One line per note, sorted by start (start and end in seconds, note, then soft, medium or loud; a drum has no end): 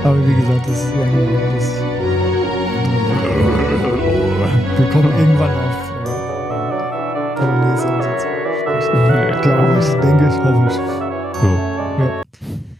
0.00 0.47 F#1 soft
0.00 0.47 F#2 soft
0.00 0.70 F#2 soft
0.00 0.70 C#4 soft
0.00 1.11 F#4 soft
0.00 0.23 F#4 soft
0.00 0.43 A#4 soft
0.00 0.21 A#4 soft
0.00 0.08 C#5 soft
0.00 0.23 F#5 soft
0.21 0.44 A#4 soft
0.21 0.44 B4 soft
0.21 0.69 C#5 soft
0.21 0.44 C#5 soft
0.21 0.43 A#5 soft
0.44 0.69 F#4 soft
0.44 0.67 A#4 soft
0.44 0.69 A#4 soft
0.44 0.68 A#4 soft
0.44 0.67 F#5 soft
0.66 1.97 B1 soft
0.66 2.02 B2 soft
0.66 1.97 B2 soft
0.66 1.09 D4 soft
0.66 0.89 D4 soft
0.66 1.96 B4 soft
0.66 0.89 B4 soft
0.66 0.89 D5 soft
0.66 triangle soft
0.90 2.03 D4 soft
0.90 1.12 F#4 soft
0.90 1.13 D5 soft
0.90 1.14 F#5 soft
1.11 1.35 D4 soft
1.11 1.34 E4 medium
1.11 2.43 F#4 soft
1.11 1.34 B4 soft
1.11 1.35 D5 soft
1.34 1.77 D4 medium
1.34 1.56 F#4 soft
1.34 1.77 B4 soft
1.34 1.56 D5 soft
1.34 1.57 F#5 soft
1.56 1.78 D4 soft
1.56 1.77 B4 soft
1.56 2.02 D5 soft
1.56 1.78 D5 soft
1.78 2.00 D4 medium
1.78 2.01 F#4 soft
1.78 2.02 B4 soft
1.78 2.01 D5 soft
1.78 2.01 F#5 soft
1.99 3.28 F#1 medium
1.99 3.28 F#2 soft
1.99 3.33 F#2 soft
1.99 2.21 C#4 soft
1.99 2.43 F#4 medium
1.99 3.28 A#4 medium
1.99 2.21 A#4 soft
1.99 2.21 A#5 soft
2.22 3.33 C#4 soft
2.22 2.45 F#4 soft
2.22 2.45 C#5 soft
2.22 2.45 F#5 soft
2.43 2.66 C#4 medium
2.43 2.67 C#4 soft
2.43 3.73 F#4 soft
2.43 2.67 A#4 soft
2.43 2.66 A#5 soft
2.65 3.08 A#3 medium
2.65 2.88 F#4 soft
2.65 3.08 A#4 soft
2.65 2.88 C#5 soft
2.65 2.89 F#5 soft
2.87 3.08 C#4 soft
2.87 3.08 A#4 soft
2.87 3.32 C#5 soft
2.87 3.08 A#5 soft
3.09 3.31 C#4 medium
3.09 3.31 F#4 soft
3.09 3.32 A#4 soft
3.09 3.31 C#5 soft
3.09 3.30 F#5 soft
3.30 3.92 D2 medium
3.30 3.93 D2 soft
3.30 3.98 D3 soft
3.30 3.74 D4 medium
3.30 3.93 F#4 medium
3.30 3.95 B4 medium
3.30 3.93 B4 soft
3.30 3.93 F#5 soft
3.53 4.19 B3 soft
3.74 3.96 F#4 medium
3.74 3.98 F#4 soft
3.74 4.41 B4 soft
3.95 4.64 G1 soft
3.95 4.63 G2 soft
3.95 4.67 G2 soft
3.95 4.42 E4 medium
3.95 4.30 G4 soft
3.95 4.63 B4 soft
3.95 4.64 B4 soft
3.95 4.65 E5 soft
4.20 5.37 B3 soft
4.30 4.65 A4 soft
4.42 4.66 B3 soft
4.42 4.67 E4 soft
4.42 5.11 B4 soft
4.65 5.34 F#1 soft
4.65 5.34 F#2 soft
4.65 5.33 F#2 soft
4.65 5.83 C#4 soft
4.65 5.34 B4 soft
4.65 5.33 C#5 soft
4.65 5.68 C#5 soft
4.65 5.34 F#5 soft
4.88 5.57 C#4 soft
5.10 5.80 F#4 soft
5.10 5.37 B4 soft
5.10 5.21 D5 soft
5.34 5.83 F#1 soft
5.34 5.83 F#2 soft
5.34 6.07 F#2 soft
5.34 5.84 A#4 soft
5.34 5.83 B4 soft
5.34 5.83 C#5 soft
5.34 5.83 F#5 soft
5.58 6.07 C#4 soft
5.81 6.48 F#4 soft
5.81 6.07 A#4 soft
5.81 6.06 C#5 soft
6.05 7.39 B2 soft
6.05 6.16 B2 soft
6.05 7.33 D4 soft
6.05 6.73 F#4 soft
6.05 6.52 D5 medium
6.05 7.33 F#5 soft
6.05 triangle soft
6.27 6.38 C#3 soft
6.27 7.15 D4 soft
6.49 6.71 D3 soft
6.49 6.93 F#4 soft
6.49 6.72 E5 medium
6.70 6.81 F#3 soft
6.70 7.39 D4 soft
6.70 6.91 D5 medium
6.70 7.39 D5 soft
6.92 7.15 E3 soft
6.92 7.79 F#4 soft
6.92 7.14 E5 medium
7.15 7.26 D3 soft
7.15 7.39 D4 soft
7.15 7.35 D5 medium
7.36 8.68 C#3 soft
7.36 7.48 C#3 soft
7.36 8.04 E4 soft
7.36 8.01 F#4 medium
7.36 7.81 A#4 medium
7.36 8.04 F#5 soft
7.59 7.81 D3 medium
7.59 8.44 E4 soft
7.80 8.04 E3 medium
7.80 8.22 F#4 soft
7.80 8.01 E5 medium
8.00 8.24 F#3 medium
8.00 8.66 F#4 medium
8.00 8.67 A#4 medium
8.00 8.47 C#5 medium
8.00 9.98 E5 medium
8.00 8.68 E5 soft
8.23 8.44 D3 medium
8.23 9.10 F#4 soft
8.45 8.55 E3 soft
8.45 8.68 E4 soft
8.45 8.65 D5 medium
8.66 8.76 D3 medium
8.66 9.34 D3 medium
8.66 9.34 F#4 medium
8.66 9.32 A4 medium
8.66 9.10 E5 medium
8.88 9.09 E3 medium
8.88 9.53 D4 soft
9.09 9.33 F#3 soft
9.09 9.34 F#4 soft
9.09 9.75 B4 soft
9.09 9.29 F#5 medium
9.30 9.53 E3 medium
9.30 10.00 E3 soft
9.30 9.97 E4 soft
9.30 9.99 G4 medium
9.30 9.77 E5 medium
9.54 9.75 F#3 soft
9.54 10.00 D4 soft
9.75 9.85 G3 soft
9.75 10.00 G4 soft
9.75 10.00 B4 soft
9.75 9.98 D5 medium
9.98 11.33 F#2 soft
9.98 10.21 F#3 soft
9.98 11.09 C#4 soft
9.98 10.99 F#4 soft
9.98 10.68 A#4 medium
9.98 11.10 F#5 soft
10.20 10.44 D3 soft
10.20 11.11 C#4 soft
10.43 10.65 B2 soft
10.43 10.89 F#4 soft
10.66 10.76 A#2 soft
10.66 10.78 B4 soft
10.66 12.00 C#5 soft
10.78 10.83 C#5 medium
10.88 11.14 C#3 soft
10.88 11.77 F#4 soft
10.88 11.00 D5 medium
11.01 11.06 E5 soft
11.10 11.34 E3 soft
11.10 11.55 C#4 soft
11.10 11.26 C#5 soft
11.24 11.33 D5 soft
11.33 12.23 F#2 soft
11.33 11.44 F#3 soft
11.33 12.02 C#4 soft
11.33 11.79 C#5 medium
11.33 12.23 A5 soft
11.33 triangle soft
11.56 11.78 A3 soft
11.56 12.23 C#4 soft
11.78 12.03 G#3 soft
11.78 12.22 F#4 soft
11.78 11.99 D5 medium
12.00 12.22 A3 soft
12.00 12.23 C#4 soft
12.00 12.23 F#4 soft
12.00 12.23 C#5 medium
12.00 12.23 C#5 soft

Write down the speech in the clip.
Aber wie gesagt, das ist, ja genau, das äh, andere Länder. oh. Wir kommen irgendwann auf äh, ja, die Polonaise und so zu sprechen. Ja. Glaube ich, denke ich, hoffe ich. Ja. Ja.